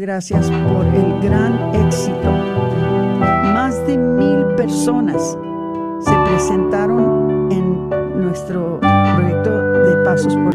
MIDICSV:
0, 0, Header, 1, 8, 480
1, 0, Start_track
1, 0, Key_signature, 1, "minor"
1, 0, Tempo, 961538
1, 160, Time_signature, 3, 2, 24, 8
1, 2557, Tempo, 923077
1, 5365, End_track
2, 0, Start_track
2, 0, Title_t, "Flute section"
2, 0, Program_c, 0, 73
2, 1603, Note_on_c, 0, 79, 33
2, 1830, Note_off_c, 0, 79, 0
2, 3047, Note_on_c, 0, 81, 34
2, 3269, Note_off_c, 0, 81, 0
2, 4488, Note_on_c, 0, 79, 40
2, 4707, Note_off_c, 0, 79, 0
2, 5365, End_track
3, 0, Start_track
3, 0, Title_t, "Oboe"
3, 0, Program_c, 1, 68
3, 1605, Note_on_c, 1, 76, 35
3, 1791, Note_off_c, 1, 76, 0
3, 3047, Note_on_c, 1, 74, 42
3, 3227, Note_off_c, 1, 74, 0
3, 4483, Note_on_c, 1, 74, 43
3, 4663, Note_off_c, 1, 74, 0
3, 5365, End_track
4, 0, Start_track
4, 0, Title_t, "Clarinet"
4, 0, Program_c, 2, 71
4, 1842, Note_on_c, 2, 71, 53
4, 2317, Note_on_c, 2, 62, 45
4, 2325, Note_off_c, 2, 71, 0
4, 2560, Note_on_c, 2, 64, 40
4, 2568, Note_off_c, 2, 62, 0
4, 3044, Note_off_c, 2, 64, 0
4, 3047, Note_on_c, 2, 66, 50
4, 4227, Note_off_c, 2, 66, 0
4, 4725, Note_on_c, 2, 71, 64
4, 5208, Note_on_c, 2, 62, 54
4, 5216, Note_off_c, 2, 71, 0
4, 5365, Note_off_c, 2, 62, 0
4, 5365, End_track
5, 0, Start_track
5, 0, Title_t, "Harp"
5, 0, Program_c, 3, 46
5, 159, Note_on_c, 3, 52, 27
5, 286, Note_on_c, 3, 55, 22
5, 403, Note_on_c, 3, 64, 23
5, 523, Note_on_c, 3, 71, 25
5, 641, Note_on_c, 3, 67, 28
5, 760, Note_on_c, 3, 76, 27
5, 872, Note_off_c, 3, 67, 0
5, 878, Note_on_c, 3, 67, 30
5, 992, Note_off_c, 3, 71, 0
5, 998, Note_on_c, 3, 71, 31
5, 1106, Note_off_c, 3, 64, 0
5, 1112, Note_on_c, 3, 64, 31
5, 1233, Note_off_c, 3, 55, 0
5, 1239, Note_on_c, 3, 55, 27
5, 1354, Note_off_c, 3, 64, 0
5, 1360, Note_on_c, 3, 64, 29
5, 1477, Note_off_c, 3, 55, 0
5, 1483, Note_on_c, 3, 55, 24
5, 1600, Note_off_c, 3, 52, 0
5, 1606, Note_on_c, 3, 52, 35
5, 1763, Note_off_c, 3, 55, 0
5, 1769, Note_on_c, 3, 55, 27
5, 1921, Note_off_c, 3, 64, 0
5, 1927, Note_on_c, 3, 64, 28
5, 2081, Note_off_c, 3, 71, 0
5, 2087, Note_on_c, 3, 71, 28
5, 2236, Note_off_c, 3, 67, 0
5, 2242, Note_on_c, 3, 67, 28
5, 2392, Note_off_c, 3, 71, 0
5, 2398, Note_on_c, 3, 71, 27
5, 2552, Note_off_c, 3, 67, 0
5, 2558, Note_on_c, 3, 67, 29
5, 2712, Note_off_c, 3, 71, 0
5, 2713, Note_off_c, 3, 76, 0
5, 2718, Note_on_c, 3, 71, 29
5, 2875, Note_off_c, 3, 64, 0
5, 2881, Note_on_c, 3, 64, 28
5, 3048, Note_on_c, 3, 50, 38
5, 3062, Note_off_c, 3, 71, 0
5, 3063, Note_off_c, 3, 64, 0
5, 3064, Note_off_c, 3, 52, 0
5, 3064, Note_off_c, 3, 55, 0
5, 3064, Note_off_c, 3, 67, 0
5, 3206, Note_on_c, 3, 62, 30
5, 3371, Note_on_c, 3, 57, 27
5, 3527, Note_on_c, 3, 66, 32
5, 3685, Note_on_c, 3, 74, 32
5, 3838, Note_off_c, 3, 66, 0
5, 3845, Note_on_c, 3, 66, 34
5, 4004, Note_off_c, 3, 74, 0
5, 4010, Note_on_c, 3, 74, 34
5, 4159, Note_off_c, 3, 66, 0
5, 4166, Note_on_c, 3, 66, 32
5, 4318, Note_off_c, 3, 57, 0
5, 4324, Note_on_c, 3, 57, 31
5, 4479, Note_on_c, 3, 43, 42
5, 4502, Note_off_c, 3, 57, 0
5, 4502, Note_off_c, 3, 66, 0
5, 4505, Note_off_c, 3, 50, 0
5, 4639, Note_on_c, 3, 50, 32
5, 4799, Note_on_c, 3, 59, 31
5, 4958, Note_on_c, 3, 67, 35
5, 5114, Note_off_c, 3, 74, 0
5, 5120, Note_on_c, 3, 74, 37
5, 5234, Note_off_c, 3, 62, 0
5, 5277, Note_off_c, 3, 67, 0
5, 5283, Note_on_c, 3, 67, 37
5, 5365, Note_off_c, 3, 43, 0
5, 5365, Note_off_c, 3, 50, 0
5, 5365, Note_off_c, 3, 59, 0
5, 5365, Note_off_c, 3, 67, 0
5, 5365, Note_off_c, 3, 74, 0
5, 5365, End_track
6, 0, Start_track
6, 0, Title_t, "Viola section"
6, 0, Program_c, 4, 48
6, 162, Note_on_c, 4, 59, 28
6, 164, Note_on_c, 4, 67, 28
6, 397, Note_off_c, 4, 59, 0
6, 398, Note_off_c, 4, 67, 0
6, 403, Note_on_c, 4, 59, 24
6, 404, Note_on_c, 4, 67, 25
6, 636, Note_off_c, 4, 59, 0
6, 636, Note_off_c, 4, 67, 0
6, 643, Note_on_c, 4, 67, 28
6, 644, Note_on_c, 4, 59, 30
6, 870, Note_off_c, 4, 67, 0
6, 871, Note_off_c, 4, 59, 0
6, 877, Note_on_c, 4, 67, 31
6, 878, Note_on_c, 4, 59, 32
6, 1099, Note_off_c, 4, 67, 0
6, 1101, Note_off_c, 4, 59, 0
6, 1105, Note_on_c, 4, 67, 35
6, 1107, Note_on_c, 4, 59, 34
6, 1349, Note_off_c, 4, 67, 0
6, 1350, Note_off_c, 4, 59, 0
6, 1361, Note_on_c, 4, 59, 34
6, 1361, Note_on_c, 4, 67, 33
6, 1603, Note_off_c, 4, 67, 0
6, 1604, Note_off_c, 4, 59, 0
6, 5365, End_track
7, 0, Start_track
7, 0, Title_t, "Felt piano"
7, 0, Program_c, 5, 0
7, 167, Note_on_c, 5, 40, 26
7, 246, Control_c, 5, 64, 127
7, 324, Note_on_c, 5, 47, 21
7, 480, Note_on_c, 5, 55, 22
7, 578, Note_off_c, 5, 47, 0
7, 644, Note_on_c, 5, 47, 27
7, 732, Note_off_c, 5, 55, 0
7, 800, Note_on_c, 5, 64, 26
7, 891, Note_off_c, 5, 47, 0
7, 958, Note_on_c, 5, 71, 30
7, 1048, Note_off_c, 5, 64, 0
7, 1114, Note_on_c, 5, 55, 30
7, 1209, Note_off_c, 5, 71, 0
7, 1277, Note_on_c, 5, 47, 25
7, 1375, Note_off_c, 5, 55, 0
7, 1441, Note_on_c, 5, 55, 27
7, 1543, Note_off_c, 5, 47, 0
7, 1590, Note_off_c, 5, 40, 0
7, 1603, Note_on_c, 5, 40, 30
7, 1606, Note_off_c, 5, 55, 0
7, 1615, Control_c, 5, 64, 0
7, 1703, Control_c, 5, 64, 127
7, 2083, Note_on_c, 5, 55, 28
7, 2563, Note_on_c, 5, 64, 26
7, 2564, Note_on_c, 5, 71, 29
7, 2850, Note_off_c, 5, 55, 0
7, 3023, Note_off_c, 5, 40, 0
7, 3027, Note_off_c, 5, 64, 0
7, 3027, Note_off_c, 5, 71, 0
7, 3048, Note_on_c, 5, 38, 33
7, 3054, Control_c, 5, 64, 0
7, 3135, Control_c, 5, 64, 127
7, 3524, Note_on_c, 5, 57, 31
7, 4008, Note_on_c, 5, 74, 33
7, 4009, Note_on_c, 5, 66, 29
7, 4293, Note_off_c, 5, 57, 0
7, 4463, Note_off_c, 5, 66, 0
7, 4463, Note_off_c, 5, 74, 0
7, 4464, Note_off_c, 5, 38, 0
7, 4481, Note_on_c, 5, 43, 39
7, 4494, Control_c, 5, 64, 0
7, 4589, Control_c, 5, 64, 127
7, 4961, Note_on_c, 5, 59, 34
7, 5365, Note_off_c, 5, 43, 0
7, 5365, Note_off_c, 5, 59, 0
7, 5365, End_track
8, 0, Start_track
8, 0, Title_t, "Cello section"
8, 0, Program_c, 6, 48
8, 161, Note_on_c, 6, 40, 29
8, 200, Note_off_c, 6, 40, 0
8, 408, Note_on_c, 6, 40, 29
8, 448, Note_off_c, 6, 40, 0
8, 637, Note_on_c, 6, 40, 35
8, 677, Note_off_c, 6, 40, 0
8, 873, Note_on_c, 6, 40, 38
8, 913, Note_off_c, 6, 40, 0
8, 1112, Note_on_c, 6, 40, 41
8, 1152, Note_off_c, 6, 40, 0
8, 1355, Note_on_c, 6, 40, 37
8, 1395, Note_off_c, 6, 40, 0
8, 5365, End_track
0, 0, End_of_file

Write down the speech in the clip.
gracias por el gran éxito más de mil personas se presentaron en nuestro proyecto de Pasos por